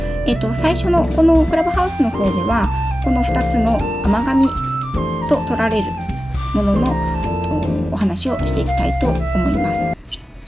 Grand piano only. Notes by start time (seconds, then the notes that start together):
Already playing: D3 G3 C4 F4 B4
0.57 F3 B3 E4 A4 D5
0.96 F3 B3 E4 A4 D5
2.13 D3 C4 F4 G4 A#4
3.27 E3 A3 D4 G4 C5
3.79 D3 G3 C4 F4 A#4
4.95 E3 A3 D4 G4 C5
6.73 E3 A3 D4 G4 C5
7.24 F3 A#3 E4 A4 D5
7.64 E3 A3 D4 G4 C5
8.40 D3 G3 C4 F4 A#4
9.03 E3 A3 D4 G4 C5
9.53 D#3 G#3 C#4 F#4 B4
9.79 E3 A3 D4 G4 C5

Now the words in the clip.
えっと、最初のこのクラブハウスの方では この2つの甘噛み と取られるもののお話をしていきたいと思います。